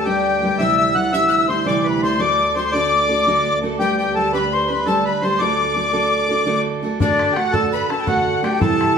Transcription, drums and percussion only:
7.00 bodhran medium
7.19 bodhran medium
7.36 bodhran medium
7.54 bodhran medium
7.63 bodhran soft
7.73 bodhran soft
7.90 bodhran medium
8.07 bodhran medium
8.17 bodhran soft
8.27 bodhran soft
8.44 bodhran medium
8.62 bodhran medium
8.81 bodhran medium

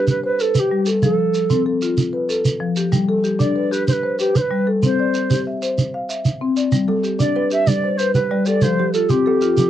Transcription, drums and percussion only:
0.07 shekere medium
0.39 shekere medium
0.55 shekere medium
0.86 shekere medium
1.02 shekere medium
1.34 shekere soft
1.50 shekere medium
1.82 shekere medium
1.97 shekere medium
2.29 shekere medium
2.45 shekere medium
2.76 shekere medium
2.92 shekere medium
3.24 shekere soft
3.40 shekere medium
3.73 shekere medium
3.88 shekere medium
4.19 shekere medium
4.35 shekere medium
4.83 shekere medium
5.14 shekere medium
5.30 shekere medium
5.62 shekere medium
5.78 shekere medium
6.10 shekere medium
6.25 shekere medium
6.57 shekere medium
6.72 shekere medium
7.04 shekere soft
7.20 shekere medium
7.51 shekere medium
7.67 shekere medium
7.99 shekere medium
8.14 shekere medium
8.46 shekere medium
8.61 shekere medium
8.94 shekere medium
9.09 shekere medium
9.41 shekere medium
9.57 shekere medium

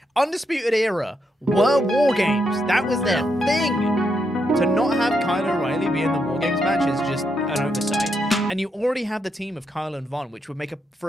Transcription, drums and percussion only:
7.56 closed hi-hat medium
7.75 closed hi-hat medium
7.81 closed hi-hat medium
7.87 closed hi-hat medium
7.94 closed hi-hat medium
8.00 closed hi-hat medium
8.06 closed hi-hat medium
8.13 closed hi-hat medium
8.31 snare loud
8.31 clap medium
8.31 closed hi-hat medium

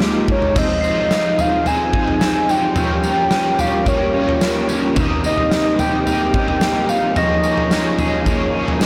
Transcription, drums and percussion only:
0.00 snare loud
0.28 kick medium
0.42 floor tom medium
0.56 kick loud
0.56 floor tom loud
0.56 crash medium
0.56 tambourine medium
0.84 tambourine medium
1.11 snare loud
1.11 tambourine medium
1.39 floor tom medium
1.39 tambourine medium
1.66 floor tom medium
1.66 tambourine medium
1.93 kick medium
2.08 floor tom medium
2.21 snare loud
2.21 tambourine medium
2.49 tambourine medium
2.76 floor tom loud
2.76 tambourine medium
3.03 tambourine medium
3.31 snare loud
3.31 tambourine medium
3.59 floor tom medium
3.59 tambourine medium
3.86 kick medium
3.86 floor tom medium
3.86 tambourine medium
4.29 floor tom medium
4.41 snare loud
4.41 tambourine medium
4.69 tambourine medium
4.96 kick loud
4.96 floor tom loud
4.96 tambourine medium
5.24 tambourine medium
5.38 floor tom medium
5.52 snare loud
5.52 tambourine medium
5.79 floor tom medium
5.79 tambourine medium
6.07 floor tom medium
6.07 tambourine medium
6.34 kick loud
6.48 floor tom medium
6.61 snare loud
6.61 tambourine medium
6.89 tambourine medium
7.16 floor tom loud
7.16 tambourine medium
7.43 tambourine medium
7.57 floor tom medium
7.71 snare loud
7.71 tambourine medium
7.98 floor tom medium
7.98 tambourine medium
8.26 kick medium
8.26 floor tom medium
8.26 tambourine medium
8.68 floor tom medium
8.81 snare loud
8.81 tambourine medium

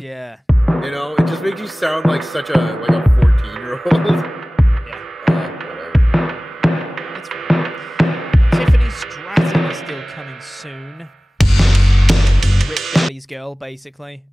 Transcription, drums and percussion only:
0.49 kick medium
0.49 ride medium
0.68 snare soft
0.84 ride medium
1.18 snare loud
1.18 ride medium
1.36 ride soft
1.52 ride medium
1.70 ride soft
1.86 ride medium
2.05 snare soft
2.20 ride medium
2.54 snare loud
2.54 ride medium
2.88 snare medium
2.88 ride medium
3.06 kick medium
3.22 kick medium
3.22 ride medium
3.56 ride medium
3.91 snare loud
3.91 ride medium
4.09 snare soft
4.25 ride medium
4.43 ride soft
4.59 kick loud
4.59 ride medium
4.77 ride soft
4.93 ride medium
5.27 snare medium
5.27 ride medium
5.44 ride soft
5.61 ride medium
5.95 kick loud
5.95 ride medium
6.14 snare soft
6.29 ride medium
6.63 snare loud
6.63 ride medium
6.81 ride soft
6.97 ride medium
7.15 ride soft
7.31 ride medium
7.50 snare soft
7.65 ride medium
7.99 snare loud
7.99 ride medium
8.33 kick medium
8.33 ride medium
8.52 snare soft
8.68 kick loud
8.68 ride medium
9.02 ride medium
9.36 snare loud
9.36 ride medium
9.55 snare medium
9.70 ride medium
9.89 ride soft
11.40 kick loud
11.40 crash medium
11.40 ride medium
11.59 snare soft
11.75 ride medium
12.09 snare loud
12.09 ride medium
12.27 ride soft
12.43 ride medium
12.61 ride soft
12.77 ride medium
12.96 snare soft

